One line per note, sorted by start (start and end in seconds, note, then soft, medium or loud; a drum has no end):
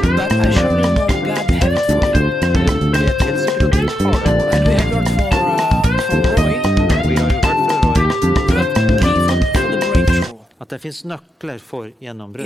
0.00 0.16 F2 loud
0.00 0.30 D3 medium
0.00 0.30 G3 medium
0.00 0.30 C4 medium
0.00 0.31 F4 medium
0.00 0.31 A4 medium
0.00 kick medium
0.00 closed hi-hat medium
0.04 0.58 C5 medium
0.17 closed hi-hat soft
0.30 0.57 A2 medium
0.30 cross-stick medium
0.30 closed hi-hat medium
0.44 0.90 D3 medium
0.44 0.90 G3 medium
0.44 0.90 C4 medium
0.44 0.90 F4 medium
0.44 0.91 A4 medium
0.44 kick medium
0.56 0.69 F2 loud
0.56 1.05 D5 medium
0.56 kick loud
0.56 cross-stick medium
0.56 closed hi-hat medium
0.70 0.94 F2 medium
0.70 closed hi-hat soft
0.83 cross-stick medium
0.83 closed hi-hat medium
0.96 kick medium
0.96 closed hi-hat soft
1.08 1.18 D3 medium
1.08 1.19 G3 medium
1.08 1.19 C4 medium
1.08 1.19 F4 medium
1.08 1.19 G4 medium
1.08 1.62 F5 medium
1.08 kick medium
1.08 cross-stick medium
1.08 closed hi-hat medium
1.22 1.31 D3 medium
1.22 1.32 G3 medium
1.22 1.32 C4 medium
1.22 1.32 F4 medium
1.22 1.32 C5 medium
1.36 1.42 F4 soft
1.36 1.43 A4 soft
1.36 cross-stick medium
1.36 closed hi-hat medium
1.48 1.61 F2 medium
1.48 kick medium
1.48 closed hi-hat soft
1.61 1.74 F2 medium
1.61 2.16 D5 medium
1.61 kick loud
1.61 closed hi-hat medium
1.76 cross-stick medium
1.76 closed hi-hat soft
1.88 2.01 D2 medium
1.88 2.41 D3 medium
1.88 2.41 G3 medium
1.88 2.41 C4 medium
1.88 2.42 F4 medium
1.88 2.42 A4 medium
1.88 closed hi-hat medium
2.02 muted fingered electric bass stroke soft
2.02 kick medium
2.02 cross-stick medium
2.14 2.27 D2 loud
2.14 2.55 C5 medium
2.14 kick medium
2.14 closed hi-hat medium
2.42 2.68 F2 medium
2.42 cross-stick medium
2.42 closed hi-hat medium
2.54 3.00 D3 medium
2.54 3.01 G3 medium
2.54 3.01 C4 medium
2.54 3.01 F4 medium
2.54 2.94 A4 medium
2.54 3.01 C5 medium
2.54 kick medium
2.54 closed hi-hat soft
2.68 2.80 D2 medium
2.68 kick loud
2.68 cross-stick medium
2.68 closed hi-hat medium
2.81 3.05 D2 medium
2.81 closed hi-hat soft
2.94 3.69 C5 medium
2.94 cross-stick medium
2.94 closed hi-hat medium
3.08 kick medium
3.08 closed hi-hat soft
3.20 3.30 D3 medium
3.20 3.30 G3 medium
3.20 3.30 C4 medium
3.20 3.30 F4 medium
3.20 3.30 A4 medium
3.20 kick medium
3.20 cross-stick medium
3.20 closed hi-hat medium
3.33 3.43 D3 medium
3.33 3.43 G3 medium
3.33 3.43 C4 medium
3.33 3.43 F4 medium
3.33 3.44 C5 medium
3.47 3.53 F4 soft
3.47 3.54 A4 soft
3.47 cross-stick medium
3.47 closed hi-hat medium
3.60 3.72 D2 medium
3.60 kick medium
3.60 closed hi-hat soft
3.72 3.85 D2 medium
3.72 4.27 A4 medium
3.72 kick loud
3.72 closed hi-hat medium
3.88 cross-stick medium
4.00 4.12 G2 loud
4.00 closed hi-hat medium
4.13 muted fingered electric bass stroke soft
4.13 kick medium
4.13 cross-stick medium
4.13 closed hi-hat soft
4.25 4.39 A#1 loud
4.25 4.53 D3 medium
4.25 4.54 G3 medium
4.25 4.54 C4 medium
4.25 4.54 F4 medium
4.25 4.54 A4 medium
4.25 4.78 D5 medium
4.25 kick medium
4.25 closed hi-hat medium
4.40 closed hi-hat soft
4.52 4.79 D2 medium
4.52 cross-stick medium
4.52 closed hi-hat medium
4.65 5.11 D3 medium
4.65 5.12 G3 medium
4.65 5.12 C4 medium
4.65 5.12 F4 medium
4.65 5.12 A4 medium
4.65 kick medium
4.79 4.91 A#1 loud
4.79 5.28 F5 medium
4.79 kick loud
4.79 cross-stick medium
4.79 closed hi-hat medium
4.92 5.17 A#1 medium
4.92 closed hi-hat soft
5.05 cross-stick medium
5.05 closed hi-hat medium
5.19 kick medium
5.19 closed hi-hat soft
5.32 5.41 D3 medium
5.32 5.41 G3 medium
5.32 5.42 C4 medium
5.32 5.42 F4 medium
5.32 5.42 A#4 medium
5.32 5.81 A5 medium
5.32 kick medium
5.32 cross-stick medium
5.32 closed hi-hat medium
5.46 5.54 D3 medium
5.46 5.55 G3 medium
5.46 5.55 C4 medium
5.46 5.55 F4 medium
5.46 5.55 A4 medium
5.58 5.65 F4 soft
5.58 cross-stick medium
5.58 closed hi-hat medium
5.71 5.83 A#1 medium
5.71 kick medium
5.71 closed hi-hat soft
5.84 5.97 A#1 medium
5.84 6.34 C5 medium
5.84 kick loud
5.84 closed hi-hat medium
5.98 cross-stick medium
5.98 closed hi-hat soft
6.10 6.24 D#2 medium
6.10 6.64 D3 medium
6.10 6.64 G3 medium
6.10 6.65 C4 medium
6.10 6.64 F4 medium
6.10 6.65 A4 medium
6.10 closed hi-hat medium
6.24 kick medium
6.24 cross-stick medium
6.37 6.50 D#2 loud
6.37 6.92 D#5 medium
6.37 kick medium
6.37 closed hi-hat medium
6.64 6.90 G2 medium
6.64 cross-stick medium
6.64 closed hi-hat medium
6.77 7.24 D3 medium
6.77 7.24 G3 medium
6.77 7.24 C4 medium
6.77 7.24 F4 medium
6.77 7.24 A4 medium
6.77 kick medium
6.77 closed hi-hat soft
6.90 7.03 D#2 medium
6.90 7.41 F5 medium
6.90 kick loud
6.90 cross-stick medium
6.90 closed hi-hat medium
7.03 7.28 D#2 medium
7.03 closed hi-hat soft
7.16 cross-stick medium
7.16 closed hi-hat medium
7.30 kick medium
7.30 closed hi-hat soft
7.43 7.53 D3 medium
7.43 7.53 G3 medium
7.43 7.53 C4 medium
7.43 7.53 F4 medium
7.43 7.54 A4 medium
7.43 7.93 A5 medium
7.43 kick medium
7.43 cross-stick medium
7.43 closed hi-hat medium
7.57 7.66 D3 medium
7.57 7.66 G3 medium
7.57 7.66 C4 medium
7.57 7.67 F4 medium
7.57 7.67 A4 medium
7.69 7.76 F4 soft
7.69 7.77 A4 soft
7.69 cross-stick medium
7.69 closed hi-hat medium
7.82 7.95 D#2 medium
7.82 kick medium
7.82 closed hi-hat soft
7.95 8.08 D#2 medium
7.95 8.51 G4 medium
7.95 kick loud
7.95 closed hi-hat loud
8.10 cross-stick medium
8.22 8.35 F2 medium
8.22 8.75 D3 medium
8.22 8.75 G3 medium
8.22 8.75 C4 medium
8.22 8.76 F4 medium
8.22 8.76 A4 medium
8.22 closed hi-hat medium
8.36 muted fingered electric bass stroke soft
8.36 kick medium
8.36 cross-stick medium
8.36 closed hi-hat soft
8.48 8.61 F2 loud
8.48 8.99 C5 medium
8.48 kick medium
8.48 closed hi-hat medium
8.62 closed hi-hat soft
8.75 9.02 A2 medium
8.75 cross-stick medium
8.75 closed hi-hat medium
8.88 9.35 D3 medium
8.88 9.35 G3 medium
8.88 9.35 C4 medium
8.88 9.35 F4 medium
8.88 9.36 C5 medium
8.88 kick medium
9.02 9.14 F2 loud
9.02 9.28 D5 medium
9.02 kick loud
9.02 cross-stick medium
9.02 closed hi-hat medium
9.15 9.40 F2 medium
9.15 closed hi-hat soft
9.28 9.56 D#5 medium
9.28 cross-stick medium
9.28 closed hi-hat medium
9.41 kick medium
9.41 closed hi-hat soft
9.54 9.64 D3 medium
9.54 9.64 G3 medium
9.54 9.65 C4 medium
9.54 9.65 F4 medium
9.54 9.65 G4 medium
9.54 10.09 C5 medium
9.54 kick medium
9.54 cross-stick medium
9.54 closed hi-hat medium
9.68 9.77 D3 medium
9.68 9.77 G3 medium
9.68 9.78 C4 medium
9.68 9.78 F4 medium
9.68 9.78 C5 medium
9.81 9.89 F4 soft
9.81 9.89 A4 soft
9.81 cross-stick medium
9.81 closed hi-hat medium
9.95 10.07 F2 medium
9.95 kick medium
9.95 closed hi-hat soft
10.08 10.20 F2 medium
10.08 10.17 C5 medium
10.08 kick loud
10.08 closed hi-hat medium
10.21 cross-stick medium
10.21 closed hi-hat soft